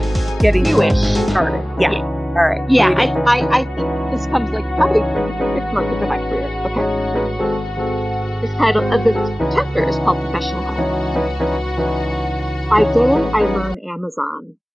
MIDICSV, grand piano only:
0, 0, Header, 1, 2, 480
1, 0, Start_track
1, 0, Key_signature, 4, "minor"
1, 0, Tempo, 500000
1, 1347, Time_signature, 4, 2, 24, 8
1, 13196, End_track
2, 0, Start_track
2, 0, Title_t, "Grand piano"
2, 0, Program_c, 0, 0
2, 0, Note_on_c, 0, 56, 76
2, 0, Note_on_c, 0, 60, 65
2, 0, Note_on_c, 0, 66, 69
2, 0, Note_on_c, 0, 69, 79
2, 714, Note_off_c, 0, 56, 0
2, 718, Note_off_c, 0, 60, 0
2, 721, Note_off_c, 0, 66, 0
2, 724, Note_off_c, 0, 69, 0
2, 743, Note_on_c, 0, 56, 74
2, 747, Note_on_c, 0, 60, 72
2, 749, Note_on_c, 0, 66, 71
2, 754, Note_on_c, 0, 72, 84
2, 1075, Note_off_c, 0, 56, 0
2, 1077, Note_off_c, 0, 60, 0
2, 1078, Note_off_c, 0, 66, 0
2, 1080, Note_off_c, 0, 72, 0
2, 1102, Note_on_c, 0, 56, 86
2, 1105, Note_on_c, 0, 60, 79
2, 1107, Note_on_c, 0, 66, 77
2, 1110, Note_on_c, 0, 69, 92
2, 1181, Note_off_c, 0, 56, 0
2, 1183, Note_off_c, 0, 60, 0
2, 1184, Note_off_c, 0, 66, 0
2, 1186, Note_off_c, 0, 69, 0
2, 1340, Note_on_c, 0, 52, 70
2, 1341, Note_on_c, 0, 61, 66
2, 1346, Note_on_c, 0, 63, 66
2, 1349, Note_on_c, 0, 71, 82
2, 1467, Note_off_c, 0, 52, 0
2, 1467, Note_off_c, 0, 61, 0
2, 1470, Note_off_c, 0, 63, 0
2, 1471, Note_off_c, 0, 71, 0
2, 1700, Note_on_c, 0, 52, 63
2, 1707, Note_on_c, 0, 61, 58
2, 1712, Note_on_c, 0, 63, 58
2, 1718, Note_on_c, 0, 71, 70
2, 2635, Note_off_c, 0, 52, 0
2, 2639, Note_off_c, 0, 61, 0
2, 2641, Note_off_c, 0, 63, 0
2, 2645, Note_off_c, 0, 71, 0
2, 2668, Note_on_c, 0, 52, 65
2, 2671, Note_on_c, 0, 61, 63
2, 2675, Note_on_c, 0, 63, 60
2, 2678, Note_on_c, 0, 73, 72
2, 2998, Note_off_c, 0, 52, 0
2, 2999, Note_off_c, 0, 61, 0
2, 3001, Note_off_c, 0, 63, 0
2, 3003, Note_off_c, 0, 73, 0
2, 3022, Note_on_c, 0, 52, 72
2, 3026, Note_on_c, 0, 61, 68
2, 3029, Note_on_c, 0, 63, 66
2, 3033, Note_on_c, 0, 71, 79
2, 3102, Note_off_c, 0, 52, 0
2, 3104, Note_off_c, 0, 61, 0
2, 3105, Note_off_c, 0, 63, 0
2, 3107, Note_off_c, 0, 71, 0
2, 3264, Note_on_c, 0, 52, 74
2, 3267, Note_on_c, 0, 61, 65
2, 3270, Note_on_c, 0, 63, 66
2, 3274, Note_on_c, 0, 71, 81
2, 3389, Note_off_c, 0, 52, 0
2, 3390, Note_off_c, 0, 61, 0
2, 3392, Note_off_c, 0, 63, 0
2, 3394, Note_off_c, 0, 71, 0
2, 3621, Note_on_c, 0, 52, 62
2, 3628, Note_on_c, 0, 61, 58
2, 3635, Note_on_c, 0, 63, 57
2, 3641, Note_on_c, 0, 71, 71
2, 4556, Note_off_c, 0, 52, 0
2, 4560, Note_off_c, 0, 61, 0
2, 4563, Note_off_c, 0, 63, 0
2, 4566, Note_off_c, 0, 71, 0
2, 4585, Note_on_c, 0, 52, 70
2, 4589, Note_on_c, 0, 61, 62
2, 4592, Note_on_c, 0, 63, 62
2, 4595, Note_on_c, 0, 73, 77
2, 4916, Note_off_c, 0, 52, 0
2, 4918, Note_off_c, 0, 61, 0
2, 4919, Note_off_c, 0, 63, 0
2, 4921, Note_off_c, 0, 73, 0
2, 4942, Note_on_c, 0, 56, 74
2, 4947, Note_on_c, 0, 61, 67
2, 4950, Note_on_c, 0, 63, 68
2, 4952, Note_on_c, 0, 71, 79
2, 5022, Note_off_c, 0, 56, 0
2, 5024, Note_off_c, 0, 61, 0
2, 5025, Note_off_c, 0, 63, 0
2, 5027, Note_off_c, 0, 71, 0
2, 5180, Note_on_c, 0, 56, 78
2, 5184, Note_on_c, 0, 61, 66
2, 5188, Note_on_c, 0, 63, 68
2, 5190, Note_on_c, 0, 71, 82
2, 5307, Note_off_c, 0, 56, 0
2, 5309, Note_off_c, 0, 61, 0
2, 5311, Note_off_c, 0, 63, 0
2, 5312, Note_off_c, 0, 71, 0
2, 5538, Note_on_c, 0, 56, 65
2, 5546, Note_on_c, 0, 61, 59
2, 5550, Note_on_c, 0, 63, 59
2, 5558, Note_on_c, 0, 71, 72
2, 6475, Note_off_c, 0, 56, 0
2, 6478, Note_off_c, 0, 61, 0
2, 6481, Note_off_c, 0, 63, 0
2, 6485, Note_off_c, 0, 71, 0
2, 6502, Note_on_c, 0, 56, 71
2, 6507, Note_on_c, 0, 61, 60
2, 6509, Note_on_c, 0, 63, 62
2, 6513, Note_on_c, 0, 73, 74
2, 6835, Note_off_c, 0, 56, 0
2, 6837, Note_off_c, 0, 61, 0
2, 6838, Note_off_c, 0, 63, 0
2, 6840, Note_off_c, 0, 73, 0
2, 6860, Note_on_c, 0, 56, 75
2, 6863, Note_on_c, 0, 61, 70
2, 6866, Note_on_c, 0, 63, 70
2, 6869, Note_on_c, 0, 71, 83
2, 6940, Note_off_c, 0, 56, 0
2, 6942, Note_off_c, 0, 61, 0
2, 6943, Note_off_c, 0, 63, 0
2, 6945, Note_off_c, 0, 71, 0
2, 7100, Note_on_c, 0, 56, 75
2, 7103, Note_on_c, 0, 60, 71
2, 7106, Note_on_c, 0, 66, 67
2, 7109, Note_on_c, 0, 69, 82
2, 7227, Note_off_c, 0, 56, 0
2, 7228, Note_off_c, 0, 60, 0
2, 7229, Note_off_c, 0, 66, 0
2, 7231, Note_off_c, 0, 69, 0
2, 7461, Note_on_c, 0, 56, 63
2, 7467, Note_on_c, 0, 60, 58
2, 7474, Note_on_c, 0, 66, 59
2, 7481, Note_on_c, 0, 69, 71
2, 8396, Note_off_c, 0, 56, 0
2, 8399, Note_off_c, 0, 60, 0
2, 8402, Note_off_c, 0, 66, 0
2, 8406, Note_off_c, 0, 69, 0
2, 8425, Note_on_c, 0, 56, 65
2, 8428, Note_on_c, 0, 60, 63
2, 8431, Note_on_c, 0, 66, 59
2, 8434, Note_on_c, 0, 72, 72
2, 8756, Note_off_c, 0, 56, 0
2, 8757, Note_off_c, 0, 60, 0
2, 8759, Note_off_c, 0, 66, 0
2, 8761, Note_off_c, 0, 72, 0
2, 8781, Note_on_c, 0, 56, 74
2, 8785, Note_on_c, 0, 60, 65
2, 8787, Note_on_c, 0, 66, 66
2, 8790, Note_on_c, 0, 69, 82
2, 8861, Note_off_c, 0, 56, 0
2, 8863, Note_off_c, 0, 60, 0
2, 8864, Note_off_c, 0, 66, 0
2, 8866, Note_off_c, 0, 69, 0
2, 9019, Note_on_c, 0, 52, 72
2, 9023, Note_on_c, 0, 61, 68
2, 9026, Note_on_c, 0, 63, 69
2, 9029, Note_on_c, 0, 71, 80
2, 9146, Note_off_c, 0, 52, 0
2, 9148, Note_off_c, 0, 61, 0
2, 9150, Note_off_c, 0, 63, 0
2, 9151, Note_off_c, 0, 71, 0
2, 9381, Note_on_c, 0, 52, 67
2, 9387, Note_on_c, 0, 61, 60
2, 9394, Note_on_c, 0, 63, 59
2, 9400, Note_on_c, 0, 71, 68
2, 10316, Note_off_c, 0, 52, 0
2, 10319, Note_off_c, 0, 61, 0
2, 10322, Note_off_c, 0, 63, 0
2, 10326, Note_off_c, 0, 71, 0
2, 10346, Note_on_c, 0, 52, 69
2, 10349, Note_on_c, 0, 61, 65
2, 10352, Note_on_c, 0, 63, 62
2, 10356, Note_on_c, 0, 73, 77
2, 10677, Note_off_c, 0, 52, 0
2, 10678, Note_off_c, 0, 61, 0
2, 10680, Note_off_c, 0, 63, 0
2, 10681, Note_off_c, 0, 73, 0
2, 10701, Note_on_c, 0, 52, 74
2, 10704, Note_on_c, 0, 61, 71
2, 10707, Note_on_c, 0, 63, 69
2, 10711, Note_on_c, 0, 71, 82
2, 10781, Note_off_c, 0, 52, 0
2, 10782, Note_off_c, 0, 61, 0
2, 10784, Note_off_c, 0, 63, 0
2, 10786, Note_off_c, 0, 71, 0
2, 10942, Note_on_c, 0, 52, 76
2, 10945, Note_on_c, 0, 61, 67
2, 10948, Note_on_c, 0, 63, 70
2, 10952, Note_on_c, 0, 71, 82
2, 11067, Note_off_c, 0, 52, 0
2, 11069, Note_off_c, 0, 61, 0
2, 11071, Note_off_c, 0, 63, 0
2, 11073, Note_off_c, 0, 71, 0
2, 11300, Note_on_c, 0, 52, 67
2, 11307, Note_on_c, 0, 61, 60
2, 11313, Note_on_c, 0, 63, 59
2, 11320, Note_on_c, 0, 71, 73
2, 12235, Note_off_c, 0, 52, 0
2, 12239, Note_off_c, 0, 61, 0
2, 12242, Note_off_c, 0, 63, 0
2, 12245, Note_off_c, 0, 71, 0
2, 12264, Note_on_c, 0, 52, 70
2, 12268, Note_on_c, 0, 61, 63
2, 12272, Note_on_c, 0, 63, 65
2, 12274, Note_on_c, 0, 73, 77
2, 12596, Note_off_c, 0, 52, 0
2, 12598, Note_off_c, 0, 61, 0
2, 12599, Note_off_c, 0, 63, 0
2, 12601, Note_off_c, 0, 73, 0
2, 12623, Note_on_c, 0, 56, 73
2, 12624, Note_on_c, 0, 61, 71
2, 12629, Note_on_c, 0, 63, 70
2, 12632, Note_on_c, 0, 71, 84
2, 12702, Note_off_c, 0, 56, 0
2, 12703, Note_off_c, 0, 61, 0
2, 12705, Note_off_c, 0, 63, 0
2, 12706, Note_off_c, 0, 71, 0
2, 12864, Note_on_c, 0, 56, 76
2, 12867, Note_on_c, 0, 61, 68
2, 12871, Note_on_c, 0, 63, 72
2, 12874, Note_on_c, 0, 71, 85
2, 12989, Note_off_c, 0, 56, 0
2, 12990, Note_off_c, 0, 61, 0
2, 12992, Note_off_c, 0, 63, 0
2, 12994, Note_off_c, 0, 71, 0
2, 13196, End_track
0, 0, End_of_file